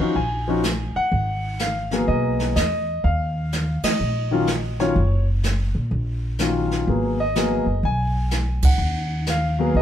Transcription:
Already playing: F5
0.00 E2 F3 C#4 D#4 F#4
0.15 A#1 G#5, brush sweep, kick
0.48 F3 C#4 D#4 F#4
0.63 snare, hi-hat pedal
0.96 F#5, muted upright bass stroke
1.12 G#1, brush sweep, kick
1.59 F5, snare, hi-hat pedal
1.91 F#3 A#3 B3 G#4, snare
2.08 B1 D#5, brush sweep, kick
2.40 snare
2.56 E2 D#5, snare, hi-hat pedal
3.04 D#2 F5, brush sweep, kick
3.52 snare, hi-hat pedal
3.83 D#5, muted upright bass stroke, snare, ride
4.00 A#1, brush sweep
4.31 D#3 F#3 C#4 F4
4.47 snare, hi-hat pedal
4.79 D#3 F#3 C#4 F4 C#5, snare
4.96 F#1, brush sweep, kick
5.43 snare, hi-hat pedal
5.75 A#2
5.91 A#1, brush sweep, kick
6.39 D#3 F#3 C#4 F4, snare, hi-hat pedal
6.71 snare
6.87 G#1 F#3 A#3 B3 G#4, brush sweep, kick
7.20 D#5
7.35 F#3 A#3 B3 G#4, snare, hi-hat pedal
7.66 F#1
7.83 B1 G#5, brush sweep, kick
8.31 snare, hi-hat pedal
8.62 F#5, kick, ride
8.78 D#2, brush sweep
9.27 F5, snare, hi-hat pedal
9.59 F#3 A#3 B3 G#4
9.74 B1 D#5, brush sweep, kick

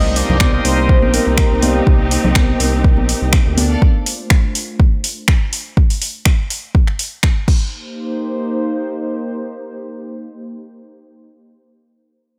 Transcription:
Already playing: C2 G3 A#3 C4 D#4 G4 A4 C5 D#5 F5
0.11 D#4
0.16 D5, open hi-hat
0.29 C2, low conga
0.39 G3 A#3 C4 D#4 G4, finger snap, kick, high conga
0.54 G3 A#3 C4 D#4
0.65 C2 C5, open hi-hat
0.89 C5, kick
1.02 A#1 G3 A#3 C4 D#4, high conga
1.14 A#4, open hi-hat
1.27 C2
1.38 A#4, finger snap, kick
1.51 C2
1.62 G3 A#3 C4 D#4 G4, open hi-hat, high conga
1.87 C2 A#4, kick
2.11 open hi-hat
2.25 C2, low conga
2.35 finger snap, kick, high conga
2.60 C2, open hi-hat
2.84 kick
2.97 A#1, high conga
3.09 open hi-hat
3.22 C2
3.33 finger snap, kick
3.46 D2
3.57 A3 D4 F4 C5, open hi-hat, high conga
3.69 A4 D5 F5
3.82 kick
4.06 open hi-hat
4.30 finger snap, kick
4.55 open hi-hat
4.80 kick
5.04 open hi-hat
5.28 finger snap, kick
5.53 open hi-hat
5.77 kick
5.90 open hi-hat
6.02 open hi-hat
6.25 finger snap, kick
6.50 open hi-hat
6.75 kick
6.87 finger snap
6.99 open hi-hat
7.23 finger snap, kick
7.48 A#3 D#4 G4 C5, kick, crash

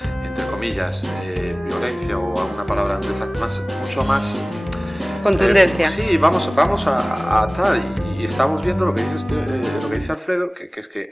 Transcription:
Already playing: C4 C5
0.04 C2, kick
0.36 D#3 G3 C4, snare
0.70 G2, kick
1.03 D#3 G3 C4, snare
1.36 F2 G#3 G#4, kick
1.43 G3
1.51 G#3
1.69 F3 G#3 C4, snare
1.85 F3 F4, snare
2.02 D2, kick
2.35 F3 G3 G#3 C4 G4, snare
2.52 snare
2.68 C2 F3 F4, kick
2.74 D#3
2.78 F3
2.85 G3 G4, snare
3.01 D#3 G3 C4, snare
3.19 G4
3.34 G2 B3 B4, kick, snare
3.42 C4
3.50 B3
3.59 C4
3.67 D#3 G3 B3 C4 C5, snare
3.74 C4
3.82 B3, snare
4.00 G#2 G#3, kick, snare, crash
4.34 D#3 G#3 C4, snare
4.50 F2 F3, snare
4.67 D#2, kick
4.99 G2 D#3 G3 G#3 C4, snare
5.32 C2 F2 F3, kick, snare
5.40 G2
5.48 F2 F3
5.66 D#3 G3 C4, snare
5.83 G2 G3
5.98 G2 G3, kick
6.31 D#3 G3 B3 C4, snare
6.49 snare
6.64 F2 G#2 G#3, kick
6.82 snare
6.98 F3 G#3 C4, snare
7.14 F2 F3, snare
7.31 C2, kick
7.48 snare
7.64 G2 F3 G3 G#3 C4, snare
7.72 G#2
7.78 G2, snare
7.96 F2 G2 F3, kick
8.13 F3, snare
8.30 D3 G3 B3, snare
8.48 G3
8.63 G2 G3, kick
8.96 D3 G3 B3, snare
9.29 G#2 B2 B3, kick
9.45 C3 C4, snare
9.61 D3 D#3 G#3 C4 D4, snare
9.79 snare
9.95 D#2, kick

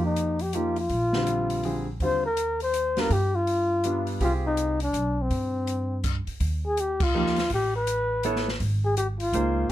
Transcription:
Already playing: F2 F3 A#3 D#4 G4
0.05 D#4
0.16 closed hi-hat
0.39 G4, open hi-hat
0.53 F3 A#3 D#4 F4 G4, closed hi-hat
0.76 F4, open hi-hat
0.89 A#1, kick, open hi-hat
1.13 D3 G3 C4 F4, snare
1.27 closed hi-hat
1.50 open hi-hat
1.63 D3 G3 C4 G#4, open hi-hat
2.00 D#2 D3 G3 C4 F4 C5, kick, open hi-hat
2.26 A#4
2.37 closed hi-hat
2.60 C5, open hi-hat
2.74 closed hi-hat
2.97 G3 B3 D4 F4 A#4, snare, open hi-hat
3.10 G2 G4, kick, open hi-hat
3.35 F4
3.47 open hi-hat
3.84 G3 B3 D4 F4, closed hi-hat
4.07 open hi-hat
4.20 C2 C4 F4 G4 G#4, kick, open hi-hat
4.46 D#4
4.57 closed hi-hat
4.80 D4, open hi-hat
4.93 B1, closed hi-hat
5.22 C4
5.31 G2, kick, open hi-hat
5.67 closed hi-hat
6.04 kick, closed hi-hat, crash
6.27 muted upright bass stroke, open hi-hat
6.40 D#2, kick, open hi-hat
6.66 G#4
6.77 G4, closed hi-hat
7.00 F4, kick, crash
7.15 F3 A#3 D#4 G4
7.26 snare
7.36 snare, open hi-hat
7.50 A1 G4, kick, open hi-hat
7.76 B4
7.87 closed hi-hat
8.23 B3 E4 A4 C#5, closed hi-hat
8.36 snare
8.48 snare
8.60 G#1, kick, open hi-hat
8.85 G#4
8.97 G4, closed hi-hat
9.20 F4, open hi-hat
9.33 C#2 A#3 D#4 G#4 C5, closed hi-hat

